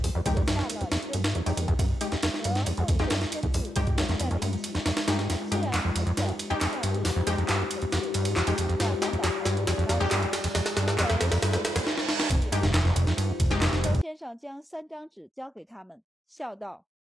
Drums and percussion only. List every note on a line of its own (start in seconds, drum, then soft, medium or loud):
0.04 closed hi-hat soft
0.04 open hi-hat medium
0.26 kick medium
0.26 closed hi-hat medium
0.26 ride medium
0.37 kick medium
0.37 closed hi-hat soft
0.48 snare loud
0.48 closed hi-hat soft
0.48 ride medium
0.59 snare soft
0.70 closed hi-hat medium
0.70 ride medium
0.81 closed hi-hat soft
0.92 snare loud
0.92 closed hi-hat soft
0.92 ride medium
1.03 closed hi-hat soft
1.13 closed hi-hat medium
1.13 ride medium
1.24 snare loud
1.24 closed hi-hat soft
1.24 ride medium
1.35 closed hi-hat soft
1.46 closed hi-hat soft
1.46 ride medium
1.57 closed hi-hat medium
1.57 ride medium
1.68 kick medium
1.68 closed hi-hat soft
1.79 kick loud
1.79 closed hi-hat soft
1.79 ride medium
2.01 closed hi-hat medium
2.01 ride medium
2.12 snare medium
2.12 closed hi-hat soft
2.23 snare loud
2.23 closed hi-hat soft
2.23 ride medium
2.34 snare soft
2.44 closed hi-hat medium
2.44 ride medium
2.55 snare soft
2.55 closed hi-hat soft
2.66 closed hi-hat soft
2.66 ride medium
2.77 closed hi-hat soft
2.88 kick medium
2.88 closed hi-hat medium
2.88 ride medium
2.99 snare soft
2.99 closed hi-hat soft
3.10 snare loud
3.10 closed hi-hat soft
3.10 ride medium
3.21 snare medium
3.21 closed hi-hat soft
3.32 closed hi-hat medium
3.32 ride medium
3.43 kick medium
3.43 closed hi-hat soft
3.54 closed hi-hat soft
3.54 open hi-hat medium
3.65 closed hi-hat soft
3.76 kick medium
3.76 closed hi-hat medium
3.76 ride medium
3.87 kick medium
3.87 closed hi-hat soft
3.98 snare loud
3.98 closed hi-hat soft
3.98 ride medium
4.09 snare medium
4.09 closed hi-hat soft
4.20 closed hi-hat medium
4.20 ride medium
4.31 closed hi-hat soft
4.42 closed hi-hat soft
4.42 ride medium
4.53 closed hi-hat soft
4.64 closed hi-hat medium
4.64 ride medium
4.75 snare soft
4.75 closed hi-hat soft
4.86 snare loud
4.86 closed hi-hat soft
4.86 ride medium
4.97 snare loud
4.97 closed hi-hat soft
4.97 ride medium
5.08 snare loud
5.08 closed hi-hat medium
5.08 ride medium
5.19 snare soft
5.19 closed hi-hat soft
5.30 snare soft
5.30 closed hi-hat soft
5.30 ride medium
5.52 closed hi-hat medium
5.52 ride medium
5.63 closed hi-hat soft
5.74 snare soft
5.74 clap loud
5.74 closed hi-hat soft
5.74 ride medium
5.96 closed hi-hat medium
5.96 ride medium
6.07 closed hi-hat soft
6.17 snare soft
6.17 closed hi-hat soft
6.17 ride medium
6.29 closed hi-hat soft
6.39 closed hi-hat medium
6.39 ride medium
6.51 closed hi-hat soft
6.61 snare medium
6.61 clap loud
6.61 closed hi-hat soft
6.61 ride medium
6.73 closed hi-hat soft
6.83 closed hi-hat medium
6.83 ride medium
6.95 closed hi-hat soft
7.05 snare medium
7.05 closed hi-hat soft
7.05 open hi-hat medium
7.27 closed hi-hat medium
7.27 ride medium
7.38 closed hi-hat soft
7.49 snare medium
7.49 clap loud
7.49 closed hi-hat soft
7.49 ride medium
7.71 closed hi-hat medium
7.71 ride medium
7.82 closed hi-hat soft
7.92 snare medium
7.92 closed hi-hat soft
7.92 ride medium
8.04 closed hi-hat soft
8.14 closed hi-hat medium
8.14 ride medium
8.25 closed hi-hat soft
8.25 ride medium
8.36 snare medium
8.36 clap loud
8.36 closed hi-hat soft
8.47 closed hi-hat soft
8.47 ride medium
8.58 closed hi-hat medium
8.58 ride medium
8.70 closed hi-hat soft
8.80 snare medium
8.80 closed hi-hat soft
8.80 ride medium
9.02 snare medium
9.02 closed hi-hat medium
9.02 ride medium
9.13 closed hi-hat soft
9.24 snare medium
9.24 clap loud
9.24 closed hi-hat soft
9.24 ride medium
9.45 snare medium
9.45 closed hi-hat medium
9.45 ride medium
9.57 closed hi-hat soft
9.67 snare medium
9.67 closed hi-hat soft
9.67 ride medium
9.79 closed hi-hat soft
9.89 snare medium
9.89 closed hi-hat medium
9.89 ride medium
10.01 closed hi-hat soft
10.11 snare medium
10.11 clap loud
10.11 closed hi-hat soft
10.11 ride medium
10.23 closed hi-hat soft
10.33 snare medium
10.33 closed hi-hat medium
10.33 ride medium
10.44 closed hi-hat soft
10.44 ride medium
10.55 snare medium
10.55 closed hi-hat soft
10.55 ride medium
10.66 snare medium
10.66 closed hi-hat soft
10.66 ride medium
10.77 snare medium
10.77 closed hi-hat medium
10.77 ride medium
10.88 snare medium
10.88 closed hi-hat soft
10.99 snare medium
10.99 clap loud
10.99 closed hi-hat soft
10.99 ride medium
11.10 snare medium
11.10 closed hi-hat soft
11.21 snare medium
11.21 closed hi-hat medium
11.21 ride medium
11.32 snare medium
11.32 closed hi-hat soft
11.32 ride medium
11.42 snare loud
11.42 closed hi-hat soft
11.42 ride medium
11.53 snare medium
11.53 closed hi-hat soft
11.53 ride medium
11.65 snare loud
11.65 closed hi-hat medium
11.65 ride medium
11.76 snare medium
11.76 closed hi-hat soft
11.76 ride medium
11.87 snare medium
11.98 snare medium
12.09 snare medium
12.20 snare medium
12.30 kick loud
12.30 closed hi-hat soft
12.30 ride medium
12.42 closed hi-hat soft
12.52 closed hi-hat medium
12.52 ride medium
12.63 snare medium
12.63 closed hi-hat soft
12.74 snare loud
12.74 clap loud
12.74 closed hi-hat soft
12.74 ride medium
12.85 snare soft
12.96 closed hi-hat medium
12.96 ride medium
13.07 snare soft
13.07 closed hi-hat soft
13.18 closed hi-hat soft
13.18 ride medium
13.40 kick loud
13.40 closed hi-hat medium
13.40 ride medium
13.51 snare soft
13.51 closed hi-hat soft
13.62 snare loud
13.62 clap loud
13.62 closed hi-hat soft
13.62 ride medium
13.73 snare medium
13.73 closed hi-hat soft
13.84 closed hi-hat medium
13.84 ride medium
13.95 kick loud
13.95 closed hi-hat soft